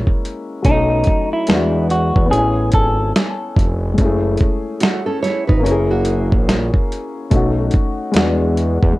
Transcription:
0.00 0.59 G#3 medium
0.00 0.61 A#3 medium
0.00 0.63 C#4 medium
0.00 0.65 E4 medium
0.07 kick medium
0.25 closed hi-hat medium
0.62 1.04 B1 loud
0.62 1.47 F#3 medium
0.62 1.48 A3 medium
0.62 1.49 C#4 medium
0.62 1.29 D#4 medium
0.62 kick medium
0.62 closed hi-hat medium
0.68 1.50 D#4 medium
1.04 kick medium
1.04 closed hi-hat medium
1.33 1.87 E4 medium
1.47 2.12 E2 medium
1.47 2.32 G#3 medium
1.47 2.24 B3 medium
1.47 finger snap medium
1.47 snare loud
1.47 closed hi-hat medium
1.52 2.34 D4 medium
1.52 2.35 F#4 medium
1.90 2.28 F#4 medium
1.90 closed hi-hat medium
2.16 2.31 E2 medium
2.16 kick loud
2.26 3.92 B3 medium
2.26 3.94 C#4 medium
2.31 2.71 A1 loud
2.31 3.96 E4 medium
2.31 2.69 G#4 medium
2.31 closed hi-hat medium
2.38 3.98 G#5 medium
2.72 3.13 G#1 loud
2.72 3.12 A4 medium
2.72 kick loud
2.72 closed hi-hat medium
3.16 finger snap medium
3.16 snare loud
3.16 closed hi-hat medium
3.56 3.96 F1 medium
3.56 kick medium
3.56 closed hi-hat medium
3.94 4.04 G#3 medium
3.94 5.61 C#4 medium
3.98 4.38 F#1 loud
3.98 5.63 A3 medium
3.98 5.63 E4 medium
3.98 kick medium
3.98 closed hi-hat medium
4.05 5.65 G#4 medium
4.37 kick medium
4.37 closed hi-hat medium
4.80 5.06 A3 medium
4.80 5.06 F#4 medium
4.80 finger snap loud
4.80 snare loud
4.80 closed hi-hat medium
5.06 5.22 C#4 medium
5.06 5.22 A4 medium
5.22 5.47 E4 medium
5.22 5.47 C#5 medium
5.22 snare soft
5.22 closed hi-hat medium
5.47 5.64 G#1 medium
5.47 5.64 D#4 medium
5.47 5.63 B4 medium
5.47 kick medium
5.59 7.25 A#3 medium
5.59 7.27 C#4 medium
5.65 6.34 F#1 loud
5.65 5.89 C#4 medium
5.65 7.30 E4 medium
5.65 5.89 A#4 medium
5.65 closed hi-hat medium
5.71 7.32 G#4 medium
5.91 7.12 A#3 medium
5.91 7.12 F#4 medium
6.05 closed hi-hat medium
6.32 6.72 A#1 loud
6.32 kick loud
6.49 finger snap medium
6.49 snare loud
6.49 closed hi-hat medium
6.74 kick medium
6.92 closed hi-hat medium
7.30 7.71 B1 loud
7.30 8.14 A3 medium
7.30 8.15 C#4 medium
7.30 kick medium
7.30 closed hi-hat medium
7.35 8.16 D#4 medium
7.35 8.16 F#4 medium
7.71 kick medium
7.71 closed hi-hat medium
8.12 8.79 E2 loud
8.12 8.91 G#3 medium
8.12 8.95 B3 medium
8.12 8.99 D4 medium
8.12 closed hi-hat medium
8.17 8.99 F#4 medium
8.17 finger snap loud
8.17 snare loud
8.57 closed hi-hat medium
8.83 8.98 E2 loud
8.83 kick medium
8.93 8.99 G#3 medium

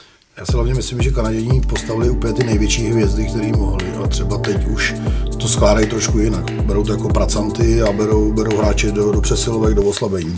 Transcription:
0.49 8.59 A#2 medium
0.49 8.58 A3 medium
0.49 4.52 D4 medium
0.49 9.82 G4 medium
0.49 kick loud
0.49 cabasa soft
0.74 cabasa medium
0.88 cabasa soft
1.00 kick loud
1.00 cabasa soft
1.25 cabasa medium
1.39 cabasa medium
1.50 kick loud
1.50 cabasa soft
1.76 finger snap loud
1.76 cabasa medium
1.90 cabasa soft
2.01 kick loud
2.01 cabasa soft
2.27 cabasa medium
2.41 finger snap loud
2.41 cabasa medium
2.52 kick loud
2.52 cabasa soft
2.78 cabasa medium
2.92 cabasa medium
3.03 kick loud
3.03 cabasa soft
3.29 cabasa medium
3.43 cabasa medium
3.54 kick loud
3.54 cabasa soft
3.79 finger snap medium
3.79 cabasa loud
3.93 cabasa soft
4.05 kick loud
4.05 cabasa soft
4.30 cabasa medium
4.44 finger snap medium
4.44 cabasa medium
4.56 8.59 E4 medium
4.56 kick loud
4.56 cabasa soft
4.81 cabasa medium
4.95 cabasa medium
5.06 kick loud
5.06 cabasa soft
5.32 cabasa medium
5.46 cabasa medium
5.57 kick loud
5.57 cabasa soft
5.83 finger snap loud
5.83 cabasa loud
5.97 cabasa medium
6.08 kick loud
6.08 cabasa soft
6.33 cabasa medium
6.48 finger snap medium
6.48 cabasa medium
6.59 kick loud
6.59 cabasa soft
6.84 cabasa medium
6.98 cabasa medium
7.10 kick loud
7.10 cabasa soft
7.35 cabasa loud
7.49 cabasa medium
7.61 kick loud
7.61 cabasa soft
7.86 finger snap medium
7.86 cabasa loud
8.00 cabasa soft
8.11 kick loud
8.11 cabasa soft
8.37 cabasa medium
8.51 finger snap medium
8.51 cabasa medium
8.62 9.82 G2 medium
8.62 9.82 C3 medium
8.62 9.82 G3 medium
8.62 9.82 D4 medium
8.62 kick loud
8.62 cabasa soft
8.88 cabasa medium
9.02 cabasa medium
9.13 kick loud
9.13 cabasa soft
9.39 cabasa medium
9.53 cabasa soft
9.64 kick loud
9.64 cabasa soft

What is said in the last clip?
Já si hlavně myslím, že Kanadění postavili úplně ty největší hvězdy, které mohli a třeba teď už to skládají trošku jinak. Berou to jako pracanty a berou, berou hráče do, do přesilovek, do oslabení.